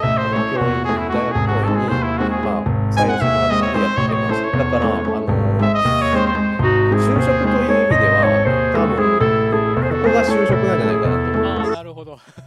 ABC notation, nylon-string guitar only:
X:1
M:5/8
L:1/8
Q:1/4=115
K:none
V:1 name="Nylon-string guitar"
z [A,^CEA] z [A,CEA] [A,CEA] | z [^G,^B,^D^G] z [G,B,DG] [G,B,DG] | z [^G,^B,^D^G] z [G,B,DG] [G,B,DG] | z [A,^CEA] z [A,CEA] [A,CEA] |
z [^G,^B,^D^G] z [G,B,DG] [G,B,DG] | z [^G,^B,^D^G] z [G,B,DG] [G,B,DG] | z [^G,^B,^D^G] z [G,B,DG] [G,B,DG] | z [A,^CEA] z [A,CEA] [A,CEA] |
z [A,^CEA] z [A,CEA] [A,CEA] |]